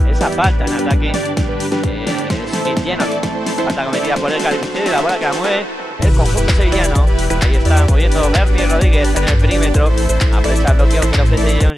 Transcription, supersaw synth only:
0.00 0.18 E4 medium
0.00 0.18 G4 medium
0.00 0.18 B4 medium
0.21 0.41 E4 medium
0.21 0.41 G4 medium
0.21 0.41 D5 medium
0.44 0.76 D4 medium
0.44 0.76 G4 medium
0.44 0.76 B4 loud
0.79 0.88 D4 medium
0.79 0.88 G4 medium
0.79 0.88 B4 medium
0.91 1.11 D4 medium
0.91 1.11 G4 medium
0.91 1.11 B4 medium
1.14 1.32 D4 loud
1.14 1.32 G4 medium
1.14 1.32 D5 loud
1.37 1.46 D4 medium
1.37 1.46 G4 medium
1.37 1.46 D5 loud
1.49 1.67 D4 medium
1.49 1.67 G4 medium
1.49 1.67 B4 medium
1.72 1.81 D4 loud
1.72 1.81 G4 medium
1.72 1.81 B4 loud
1.84 2.04 D4 medium
1.84 2.04 G4 medium
1.84 2.04 B4 medium
2.07 2.27 D4 medium
2.07 2.27 G4 medium
2.07 2.27 D5 medium
2.30 2.62 E4 medium
2.30 2.62 A4 medium
2.30 2.62 C5 loud
2.65 2.74 E4 medium
2.65 2.74 A4 medium
2.65 2.74 C5 medium
2.77 2.97 E4 medium
2.77 2.97 A4 medium
2.77 2.97 C5 medium
3.00 3.18 E4 loud
3.00 3.18 A4 medium
3.00 3.18 D5 loud
3.23 3.32 E4 medium
3.23 3.32 A4 medium
3.23 3.32 D5 loud
3.35 3.53 E4 medium
3.35 3.53 A4 medium
3.35 3.53 C5 medium
3.58 3.67 E4 loud
3.58 3.67 A4 medium
3.58 3.67 C5 loud
3.70 3.90 E4 medium
3.70 3.90 A4 medium
3.70 3.90 C5 medium
3.93 4.13 E4 medium
3.93 4.13 A4 medium
3.93 4.13 D5 medium
4.16 4.48 F#4 medium
4.16 4.48 A4 medium
4.16 4.48 C5 loud
4.51 4.60 F#4 medium
4.51 4.60 A4 medium
4.51 4.60 C5 medium
4.63 4.83 F#4 medium
4.63 4.83 A4 medium
4.63 4.83 C5 medium
4.86 5.04 F#4 loud
4.86 5.04 A4 medium
4.86 5.04 E5 loud
5.09 5.18 F#4 medium
5.09 5.18 A4 medium
5.09 5.18 E5 loud
5.21 5.39 F#4 medium
5.21 5.39 A4 medium
5.21 5.39 C5 medium
5.44 5.53 F#4 loud
5.44 5.53 A4 medium
5.44 5.53 B4 loud
6.02 6.34 E4 medium
6.02 6.34 G4 medium
6.02 6.34 B4 loud
6.37 6.46 E4 medium
6.37 6.46 G4 medium
6.37 6.46 B4 medium
6.49 6.69 E4 medium
6.49 6.69 G4 medium
6.49 6.69 B4 medium
6.72 6.90 E4 loud
6.72 6.90 G4 medium
6.72 6.90 D5 loud
6.95 7.04 E4 medium
6.95 7.04 G4 medium
6.95 7.04 D5 loud
7.07 7.25 E4 medium
7.07 7.25 G4 medium
7.07 7.25 B4 medium
7.30 7.39 E4 loud
7.30 7.39 G4 loud
7.30 7.39 B4 loud
7.42 7.62 E4 medium
7.42 7.62 G4 medium
7.42 7.62 B4 medium
7.65 7.86 E4 medium
7.65 7.86 G4 medium
7.65 7.86 D5 medium
7.88 8.20 D4 medium
7.88 8.20 G4 medium
7.88 8.20 B4 loud
8.23 8.32 D4 medium
8.23 8.32 G4 medium
8.23 8.32 B4 medium
8.35 8.55 G4 medium
8.58 8.76 D4 loud
8.58 8.76 G4 medium
8.58 8.76 D5 loud
8.81 8.90 D4 medium
8.81 8.90 G4 medium
8.81 8.90 D5 loud
8.93 9.11 D4 medium
8.93 9.11 G4 medium
8.93 9.11 B4 medium
9.16 9.25 D4 loud
9.16 9.25 G4 medium
9.16 9.25 B4 loud
9.28 9.48 D4 medium
9.28 9.48 G4 medium
9.28 9.48 B4 medium
9.51 9.72 D4 medium
9.51 9.72 G4 medium
9.51 9.72 D5 medium
9.74 10.07 E4 medium
9.74 10.07 A4 medium
9.74 10.06 C5 loud
10.09 10.18 E4 medium
10.09 10.18 A4 medium
10.09 10.18 C5 medium
10.21 10.41 E4 medium
10.21 10.41 A4 medium
10.21 10.41 C5 medium
10.44 10.62 E4 loud
10.44 10.62 A4 medium
10.44 10.62 D5 loud
10.67 10.76 E4 medium
10.67 10.76 A4 medium
10.67 10.76 D5 loud
10.79 10.97 E4 medium
10.79 10.97 A4 medium
10.79 10.97 C5 medium
11.02 11.11 E4 loud
11.02 11.11 A4 medium
11.02 11.11 C5 loud
11.14 11.34 E4 medium
11.37 11.58 E4 medium
11.37 11.58 A4 medium
11.37 11.58 D5 medium
11.61 11.70 F#4 medium
11.61 11.70 A4 medium
11.61 11.70 C5 loud

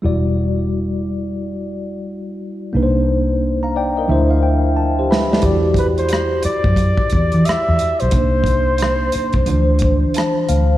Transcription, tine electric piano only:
0.02 2.68 G3 medium
0.02 2.69 E4 soft
0.02 2.69 F#4 soft
0.02 2.70 D5 medium
2.73 4.05 A#3 medium
2.73 4.06 D4 medium
2.73 4.06 D#4 medium
2.73 2.83 B4 medium
2.83 3.44 C5 medium
3.63 3.75 F5 soft
3.63 3.74 A#5 medium
3.76 3.95 D5 medium
3.76 3.96 G5 medium
3.97 4.29 A#4 soft
3.97 4.28 D#5 medium
4.08 5.40 F3 medium
4.08 5.40 D4 medium
4.08 5.41 E4 medium
4.08 4.76 C5 medium
4.08 4.28 E5 medium
4.30 4.41 F5 medium
4.43 4.73 G5 medium
4.77 5.07 A5 medium
4.99 5.10 G4 soft
4.99 5.09 C5 medium
5.11 5.30 B4 soft
5.11 5.30 E5 medium
5.11 5.41 B5 medium
5.32 5.64 A4 soft
5.32 5.45 D5 medium
5.42 8.09 E4 medium
5.42 8.09 F#4 medium
5.42 8.08 G4 medium
5.42 8.10 D5 medium
8.12 9.44 A#3 medium
8.12 9.45 D4 soft
8.12 9.45 D#4 soft
8.12 9.46 C5 medium
9.46 10.77 E3 medium
9.46 10.77 F3 medium
9.46 10.77 D4 medium
9.46 10.77 C5 medium
10.17 10.47 A5 medium
10.49 10.77 F5 medium

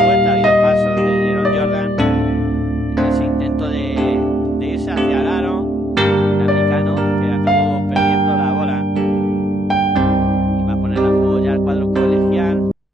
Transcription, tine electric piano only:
0.00 1.93 D#2 medium
0.00 1.92 A#2 medium
0.00 0.97 G3 medium
0.00 0.97 A#3 medium
0.00 0.97 D#4 medium
0.00 0.98 F4 medium
0.00 0.98 G4 medium
0.97 1.92 G3 medium
0.97 1.92 A#3 medium
0.97 1.92 D#4 medium
0.97 1.92 F4 medium
0.97 1.92 G4 medium
1.98 5.94 D2 medium
1.98 5.94 A2 medium
1.98 2.92 A3 medium
1.98 2.92 C4 medium
1.98 2.93 D4 medium
1.98 2.93 F4 medium
1.98 2.93 A4 loud
2.97 3.92 A3 medium
2.97 3.92 C4 medium
2.97 3.92 D4 medium
2.97 3.92 F4 medium
2.97 3.92 C5 loud
3.96 4.92 A3 medium
3.96 4.92 C4 medium
3.96 4.92 D4 medium
3.96 4.92 F4 medium
3.96 4.92 G4 loud
4.96 5.91 A3 medium
4.96 5.92 C4 medium
4.96 5.92 D4 medium
4.96 5.92 F4 medium
4.96 5.92 G4 loud
5.97 9.93 G2 medium
5.97 9.93 D3 medium
5.97 6.92 G3 loud
5.97 6.92 A#3 loud
5.97 6.92 D4 loud
5.97 6.92 G4 loud
5.97 6.92 A#4 loud
6.96 7.92 G3 medium
6.96 7.92 A#3 medium
6.96 7.92 D4 medium
6.96 7.92 G4 medium
6.96 7.92 A#4 medium
7.95 8.91 G3 medium
7.95 8.92 A#3 medium
7.95 8.92 D4 medium
7.95 8.92 G4 medium
7.95 8.92 A#4 medium
8.96 9.91 G3 medium
8.96 9.92 A#3 medium
8.96 9.92 D4 medium
8.96 9.92 G4 medium
8.96 9.92 A4 medium
9.95 12.71 C2 medium
9.95 12.71 G2 medium
9.95 10.91 G3 loud
9.95 10.91 C4 medium
9.95 10.91 D#4 medium
9.95 10.92 G4 medium
9.95 10.92 C5 loud
10.96 11.91 G3 medium
10.96 11.92 C4 medium
10.96 11.92 D#4 medium
10.96 11.92 G4 medium
10.96 11.92 D5 loud
11.96 12.71 G3 loud
11.96 12.71 C4 medium
11.96 12.71 D#4 medium
11.96 12.71 G4 medium
11.96 12.71 C5 medium

